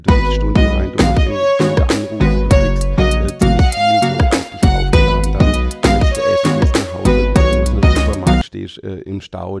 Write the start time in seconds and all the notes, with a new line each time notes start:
0.08 G#1 D#3 G#3 B3 F#4 B4, kick
0.55 B1 D#3 G#3 B3 F#4 D#5, kick
0.99 A#1 D#3 G#3 B3 F#4 F5, cross-stick, snare
1.17 D#5, kick
1.29 C#5
1.60 D#3 G#3 B3 F#4, snare
1.77 kick, cross-stick
1.90 cross-stick, snare
2.20 G#1 D#3 G#3 B3 F#4 B4
2.50 F#1 C#3 F#3 A#3 F#4 C#5, kick, closed hi-hat
2.81 closed hi-hat
2.97 A#1 C#3 F#3 A#3 F#4 D#5
3.11 closed hi-hat
3.29 closed hi-hat
3.41 G#1 C#3 F#3 A#3 F#4 F5, closed hi-hat
3.58 F#5, kick
3.72 F5, closed hi-hat
4.02 C#3 F#3 A#3 F#4, closed hi-hat
4.20 kick, cross-stick
4.33 cross-stick, snare, closed hi-hat
4.62 F#1 C#3 F#3 A#3 F#4 F#5, kick, closed hi-hat
4.93 G#1 D#3 G#3 B3 F#4 B4, kick, closed hi-hat
5.24 closed hi-hat
5.40 B1 D#3 G#3 B3 F#4 D#5, kick
5.54 closed hi-hat
5.71 closed hi-hat
5.84 A#1 D#3 G#3 B3 F#4 F5, cross-stick, snare, closed hi-hat
6.01 D#5, kick
6.14 C#5, closed hi-hat
6.44 D#3 G#3 B3 F#4, snare, closed hi-hat
6.62 kick, cross-stick
6.75 cross-stick, snare, closed hi-hat
7.05 G#1 D#3 G#3 B3 F#4 B4, closed hi-hat
7.35 B1 D#3 F#3 B3 F#4 C#5, kick, closed hi-hat
7.53 closed hi-hat
7.66 closed hi-hat
7.83 C#2 D#3 F#3 B3 F#4 D#5, kick
7.96 snare, closed hi-hat
8.13 closed hi-hat
8.26 B1 D#3 F#3 B3 F#4 F5, closed hi-hat